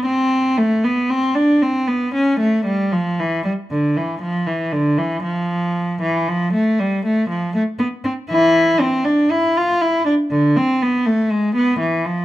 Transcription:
cello
0.06 C4
0.57 A3
0.84 B3
1.09 C4
1.34 D4
1.62 C4
1.87 B3
2.14 C#4
2.40 A3
2.65 G3
2.92 F3
3.20 E3
3.44 G3
3.70 D3
3.96 E3
4.22 F3
4.46 E3
4.72 D3
4.97 E3
5.23 F3
6.01 E3
6.28 F3
6.53 A3
6.79 G3
7.05 A3
7.29 F3
7.54 A3
7.79 B3
8.04 C4
8.30 E3 E4
8.80 C4
9.05 D4
9.31 E4
9.57 F4
9.81 E4
10.05 D4
10.31 D3
10.56 C4
10.82 B3
11.06 A3
11.31 G#3
11.55 B3
11.79 E3
12.05 F3

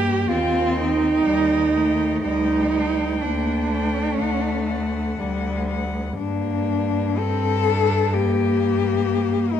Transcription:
cello
Already playing: G2 A#3 G4 G5
0.28 D#2 C4 F4 G5
0.77 D#4 G5
1.25 D#2 G3
1.74 A3 G5
2.23 D2 G3 D#4 G5
2.73 G5
3.21 D2 A#3 D4
3.70 A3 G5
4.19 D2 F#5
4.69 F#5
5.19 D2 G3
5.69 F#5
6.18 G2 A#3 D4
7.17 C4 A4
7.67 D4
8.14 A#3 G4
9.52 D#4

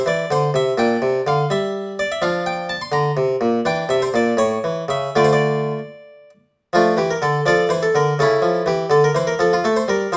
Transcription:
harpsichord
Already playing: E4
0.06 E3 D5
0.31 D3 C5
0.54 C3 E5
0.78 A#2 D4 G5
1.02 C3
1.27 D3 F5
1.50 G3 E5
1.99 D5
2.12 E5
2.22 F3 D4 F5
2.46 G5
2.69 A5
2.81 C6
2.92 D3 A#5
3.17 C3
3.41 A#2
3.65 E3 D4 G5
3.89 C3 E5
4.02 C5
4.14 A#2 D5
4.37 A2 C#5
4.64 E3
4.88 C#3 E5
5.16 D3 A3 F4 D5
5.24 C5
5.33 D5
6.73 F3 A3 D4 F4
6.97 E3 G4
7.11 A#4
7.22 D3 A4
7.46 F3 F4 A4 D5
7.69 E3 C5
7.83 A4
7.95 D3 A#4
8.19 C#3 C#4 E4 A4
8.42 F3
8.66 E3 G4
8.90 D3 A4
9.04 A#4
9.15 E3 C5
9.27 A#4
9.39 F3 A4
9.53 F4
9.64 A3 A4
9.76 C5
9.88 G3 A#4
10.12 F3 C5

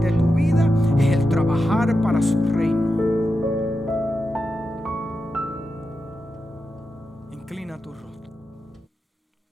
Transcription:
grand piano
Already playing: A1
0.15 E2
0.52 A2
0.91 C#3
1.30 E3
1.71 A3
2.11 C#4
2.55 E4
2.99 A4
3.43 C#5
3.88 E5
4.35 A5
4.85 C#6
5.35 E6

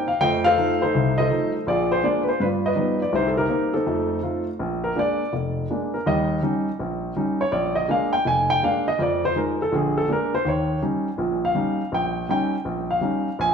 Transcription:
grand piano
Already playing: G4 A#4
0.08 F5
0.21 F2 A3 C5 D#5 G5
0.44 A4 C5 F5
0.57 F3 A3 D#4
0.82 D#4 A4 C5
0.94 C2 C3
1.18 A4 C5 D#5
1.30 F3 A3 D#4
1.67 A#1 F4 G#4 D5
1.92 C5
2.03 G#3 A#3 D4 D5
2.23 B4
2.28 C5
2.40 G2 F4 B4 D5
2.66 B4 D#5
2.76 F3 G3 B3 D#4
3.02 D5
3.13 C2 C3 D#4 G4 C5
3.28 A4
3.37 D#4 G4 A#4
3.49 A#3 C4 D#4
3.74 C4 D#4 A4
3.87 F2 A3
4.22 A3 D#4 F4
4.59 A#1
4.84 A#4
4.96 G#3 A#3 D4 D5
5.33 F1
5.70 G#3 A#3 D4
5.94 A#4
6.06 D#2 G3 D#5
6.43 G3 C#4 D#4
6.80 A#1
7.16 G3 C#4 D#4
7.41 C#5
7.52 A#1 D5
7.75 D#5
7.88 G#3 A#3 D4 F5
8.13 G5
8.25 F1 G#5
8.50 G5
8.63 G#3 A#3 D4 F5
8.88 D#5
8.99 F2 D5
9.25 C5
9.35 F3 G#3 D#4 A#4
9.62 A4
9.72 A#1 D3 G#4
9.98 A4
10.08 G#3 A#3 D4
10.12 A#4
10.35 C5
10.45 D#2 C#5
10.82 G3 C#4 D#4
11.17 A#1 A#2
11.45 F5
11.55 G3 C#4 D#4
11.92 A#1 G5
12.29 G3 C#4 D#4 G5
12.65 A#1
12.91 F5
13.01 G3 C#4 D#4
13.39 A#1 G#5

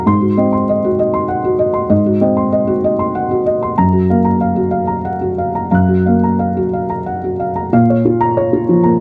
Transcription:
felt piano
0.06 G#2 C6
0.21 F#4
0.37 C4 D#5
0.53 C6
0.69 D#5
0.84 F#4
0.99 D#5
1.14 C6
1.28 F#5
1.45 F#4
1.59 D#5
1.74 C6
1.90 G#2 D#5
2.06 F#4
2.21 C4 D#5
2.37 C6
2.52 D#5
2.67 F#4
2.84 D#5
2.99 C6
3.15 F#5
3.31 F#4
3.46 D#5
3.63 C6
3.78 F#2 A#5
3.93 F#4
4.10 A#3 F5
4.25 A#5
4.41 F5
4.56 F#4
4.71 F5
4.87 A#5
5.05 F#5
5.21 F#4
5.38 F5
5.55 A#5
5.71 F#2 F5 A#5 F#6
5.88 F#4
6.06 A#3 F5
6.23 A#5
6.39 F5
6.57 F#4
6.73 F5
6.90 A#5
7.06 F#5
7.24 F#4
7.40 F5
7.56 A#5
7.73 A#2 F5
7.90 C#5
8.05 F4
8.21 A#5
8.37 C#5
8.53 F4
8.69 F3
8.83 A#3 A#5

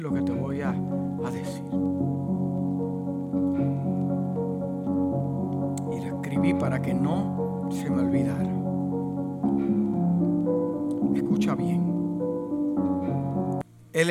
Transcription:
upright piano
0.10 F#2
0.35 C#3
0.64 F#3
0.91 C#4
1.18 A#4
1.45 C#4
1.72 F#2
2.00 C#3
2.27 F#3
2.54 C#4
2.79 A#4
3.06 C#4
3.33 F#2
3.58 C#3
3.84 F#3
4.09 C#4
4.36 A#4
4.61 C#4
4.86 F#2
5.12 C#3
5.38 F#3
5.61 C#4
5.87 A#4
6.11 C#4
6.35 F#2
6.62 C#3
6.87 F#3
7.12 C#4
7.38 A#4
7.63 C#4
7.88 F#2
8.13 C#3
8.38 F#3
8.65 C#4
8.92 A#4
9.17 C#4
9.43 C#2
9.68 G#2
9.93 F3
10.20 D4
10.46 B4
10.73 D4
11.02 C#2
11.30 G#2
11.58 F3
11.87 D4
12.20 B4
12.51 D4
12.76 F#2
13.08 C#3
13.35 F#3

